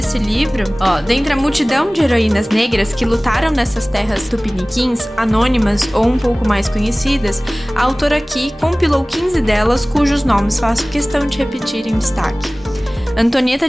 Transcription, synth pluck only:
\new Staff \with { instrumentName = "Synth pluck" } { \time 4/4 \key g \minor \tempo 4 = 145 ees''4 c''8 bes'8 r8 a'8 c''8 bes'8 | d''4 c''8 bes'8 r8 a'8 c''8 bes'8 | d''4 c''8 bes'8 r8 a'8 c''8 bes'8 | d''4 c''8 bes'8 r8 a'8 c''8 bes'8 |
ees''4 c''8 bes'8 r8 a'8 c''8 bes'8 | d''4 c''8 bes'8 r8 a'8 c''8 bes'8 | d''4 c''8 bes'8 r8 a'8 c''8 bes'8 | d''4 c''8 bes'8 r8 a'8 c''8 bes'8 | }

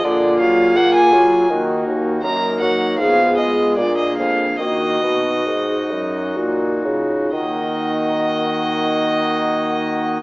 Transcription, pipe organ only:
<<
  \new Staff \with { instrumentName = "Pipe organ" } { \time 3/4 \key ees \minor \tempo 4 = 71 <bes f' aes'>2 <bes ees' ges'>4 | <bes ees' bes'>4 <ces' f' aes'>4 <bes d' aes'>4 | <bes ees' ges'>2. | <ees bes ees' ges' ees''>2. | }
  \new Staff \with { instrumentName = "Pipe organ" } { \clef bass \time 3/4 \key ees \minor d8 ges8 bes8 ges8 ees8 ees,8 | ges,8 ges8 aes,8 aes8 bes,8 f,8 | ees8 ces8 aes,8 ges,8 bes,8 des8 | r2. | }
>>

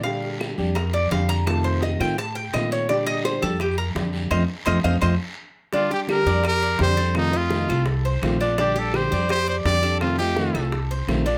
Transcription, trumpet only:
\new Staff \with { instrumentName = "Trumpet" } { \time 4/4 \key bes \major \tempo 4 = 169 r1 | r1 | r1 | r1 |
f'8 g'8 bes'4 bes'4 c''4 | ees'8 f'4. r2 | g'8 a'8 c''4 c''8 c''8 d''4 | f'8 g'4. r2 | }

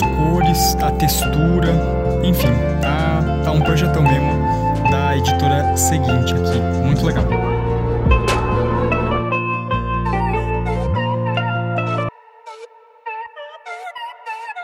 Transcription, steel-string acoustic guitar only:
\new Staff \with { instrumentName = "Steel-string acoustic guitar" } { \clef bass \time 6/8 \key bes \lydian \tempo 4. = 50 << { r8 d'8 a'16 f'8. d'8 a'16 f'16 | r8 c'8 a'16 f'8. c'4 | r8 c'8 a'16 f'8. c'4 | f'8 d'8 d'16 f'16 f'8 d'8 d'16 f'16 |
f'8 d'8 d'16 c''16 c''8 d'8 d'16 c''16 | } \\ { c16 f8 c8. c16 f8 c8. | d16 f8 a,8. d16 f8 a,16 d16 e16 | f,16 f8 c8. f,16 f8. g,16 a,16 | bes,16 f8 f8. bes,16 f8 f8. |
bes,16 f8 f8. bes,16 f8 f8. | } >> }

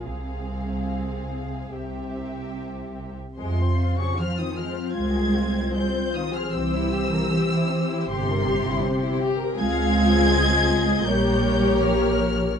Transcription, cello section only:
\new Staff \with { instrumentName = "Cello section" } { \clef bass \time 4/4 \key f \minor \tempo 4 = 76 c2 c4.~ c16 r16 | c8. des16 f16 ees16 f8 aes4 g8 ees16 f16 | e2 c4. r8 | aes2 g4 f4 | }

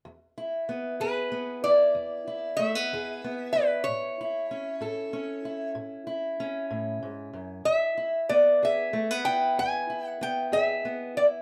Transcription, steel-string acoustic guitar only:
\new Staff \with { instrumentName = "Steel-string acoustic guitar" } { \time 12/8 \key e \major \tempo 4. = 63 << { r8 e'8 b8 gis'8 b8 e'4 e'8 a16 b16 gis'8 b8 e'8 | r8 e'8 cis'8 a'8 cis'8 e'4 e'8 cis'2 | r8 e'8 b8 gis'8 a16 b16 e'4 e'8 b8 gis'8 b8 e'8 | } \\ { e,4 r8 e,4 r8 e,4 r8 e,4 r8 | a,4 r8 a,4 r8 a,4 r8 a,8 gis,8 fis,8 | e,4 r8 e,4 r8 e,4 r8 e,4 r8 | } >> }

